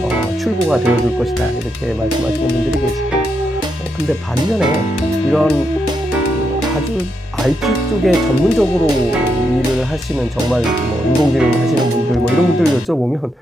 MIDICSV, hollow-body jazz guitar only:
0, 0, Header, 1, 2, 480
1, 0, Start_track
1, 0, Key_signature, 3, "minor"
1, 0, Tempo, 376176
1, 305, Time_signature, 4, 2, 24, 8
1, 16397, End_track
2, 0, Start_track
2, 0, Title_t, "Hollow-body jazz guitar"
2, 0, Program_c, 0, 26
2, 132, Note_on_c, 0, 54, 51
2, 139, Note_on_c, 0, 59, 57
2, 142, Note_on_c, 0, 69, 65
2, 145, Note_on_c, 0, 64, 62
2, 287, Note_off_c, 0, 54, 0
2, 291, Note_off_c, 0, 59, 0
2, 292, Note_off_c, 0, 69, 0
2, 294, Note_off_c, 0, 64, 0
2, 1089, Note_on_c, 0, 54, 54
2, 1093, Note_on_c, 0, 59, 61
2, 1100, Note_on_c, 0, 64, 60
2, 1102, Note_on_c, 0, 69, 63
2, 1246, Note_off_c, 0, 54, 0
2, 1248, Note_off_c, 0, 59, 0
2, 1251, Note_off_c, 0, 64, 0
2, 1252, Note_off_c, 0, 69, 0
2, 3971, Note_on_c, 0, 58, 62
2, 3980, Note_on_c, 0, 63, 72
2, 3984, Note_on_c, 0, 67, 74
2, 4125, Note_off_c, 0, 58, 0
2, 4130, Note_off_c, 0, 63, 0
2, 4132, Note_off_c, 0, 67, 0
2, 5887, Note_on_c, 0, 55, 73
2, 5894, Note_on_c, 0, 59, 73
2, 5897, Note_on_c, 0, 64, 72
2, 5900, Note_on_c, 0, 69, 76
2, 6506, Note_off_c, 0, 55, 0
2, 6510, Note_off_c, 0, 59, 0
2, 6511, Note_off_c, 0, 64, 0
2, 6513, Note_off_c, 0, 69, 0
2, 7809, Note_on_c, 0, 58, 58
2, 7820, Note_on_c, 0, 62, 66
2, 7825, Note_on_c, 0, 64, 66
2, 8428, Note_off_c, 0, 58, 0
2, 8433, Note_off_c, 0, 62, 0
2, 8436, Note_off_c, 0, 64, 0
2, 8452, Note_on_c, 0, 58, 61
2, 8465, Note_on_c, 0, 62, 57
2, 8470, Note_on_c, 0, 64, 62
2, 8733, Note_off_c, 0, 58, 0
2, 8740, Note_off_c, 0, 62, 0
2, 8742, Note_off_c, 0, 64, 0
2, 9719, Note_on_c, 0, 59, 67
2, 9726, Note_on_c, 0, 62, 69
2, 9727, Note_on_c, 0, 69, 72
2, 9738, Note_on_c, 0, 73, 69
2, 10344, Note_off_c, 0, 59, 0
2, 10347, Note_off_c, 0, 62, 0
2, 10348, Note_off_c, 0, 69, 0
2, 10353, Note_off_c, 0, 73, 0
2, 10382, Note_on_c, 0, 59, 49
2, 10393, Note_on_c, 0, 62, 53
2, 10398, Note_on_c, 0, 69, 55
2, 10404, Note_on_c, 0, 73, 52
2, 10659, Note_off_c, 0, 59, 0
2, 10665, Note_off_c, 0, 62, 0
2, 10668, Note_off_c, 0, 69, 0
2, 10671, Note_off_c, 0, 73, 0
2, 11653, Note_on_c, 0, 54, 62
2, 11661, Note_on_c, 0, 61, 62
2, 11661, Note_on_c, 0, 64, 63
2, 11672, Note_on_c, 0, 69, 64
2, 12271, Note_off_c, 0, 54, 0
2, 12276, Note_off_c, 0, 61, 0
2, 12276, Note_off_c, 0, 64, 0
2, 12281, Note_off_c, 0, 69, 0
2, 13585, Note_on_c, 0, 52, 61
2, 13585, Note_on_c, 0, 56, 64
2, 13597, Note_on_c, 0, 63, 70
2, 13597, Note_on_c, 0, 66, 63
2, 14198, Note_off_c, 0, 56, 0
2, 14199, Note_off_c, 0, 52, 0
2, 14204, Note_off_c, 0, 63, 0
2, 14205, Note_off_c, 0, 66, 0
2, 14537, Note_on_c, 0, 52, 69
2, 14545, Note_on_c, 0, 56, 70
2, 14550, Note_on_c, 0, 66, 71
2, 15155, Note_off_c, 0, 52, 0
2, 15159, Note_off_c, 0, 56, 0
2, 15161, Note_off_c, 0, 66, 0
2, 15671, Note_on_c, 0, 54, 50
2, 15683, Note_on_c, 0, 59, 54
2, 15684, Note_on_c, 0, 62, 61
2, 15946, Note_off_c, 0, 54, 0
2, 15952, Note_off_c, 0, 59, 0
2, 15953, Note_off_c, 0, 62, 0
2, 16397, End_track
0, 0, End_of_file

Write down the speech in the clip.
어, 출구가 되어줄 것이다 이렇게 말씀하시는 분들이 계시고 어, 근데 반면에 이런 그 아주 IT 쪽에 전문적으로 일을 하시는 정말 뭐 인공지능 하시는 분들 뭐 이런 분들 여쭤보면